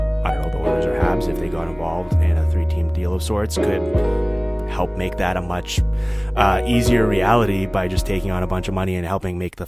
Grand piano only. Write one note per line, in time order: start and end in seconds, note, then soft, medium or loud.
0.00 0.64 G#3 medium
0.00 0.65 B3 medium
0.00 0.66 D#4 medium
0.00 0.67 F#4 medium
0.00 1.04 A#4 medium
0.00 0.27 D#5 medium
0.29 0.63 F#5 medium
0.64 0.97 G#3 medium
0.64 0.98 B3 medium
0.64 0.98 D#4 medium
0.64 0.99 F#4 medium
0.64 1.00 G#5 medium
0.68 1.00 B4 loud
1.00 2.32 F#3 medium
1.00 2.33 C#4 medium
1.00 2.33 D#4 medium
1.00 2.34 F4 medium
1.05 2.35 A#4 medium
3.56 3.90 F#3 medium
3.56 3.90 C#4 medium
3.56 3.91 D#4 medium
3.56 3.92 F4 medium
3.61 3.92 G#4 loud
3.93 5.25 G#3 medium
3.93 5.25 B3 medium
3.93 5.26 D#4 medium
3.93 5.27 F#4 medium
3.98 4.04 G#4 medium
4.04 5.30 A#4 medium
6.36 6.51 F#4 medium
6.36 6.50 D#5 medium
6.52 6.72 A#4 medium
6.52 6.71 F#5 medium
6.73 7.07 F#4 medium
6.73 7.07 D#5 medium
6.86 8.18 F#3 medium
6.86 8.18 C#4 medium
6.86 8.19 D#4 medium
6.86 8.19 F4 medium
6.91 8.20 A#4 medium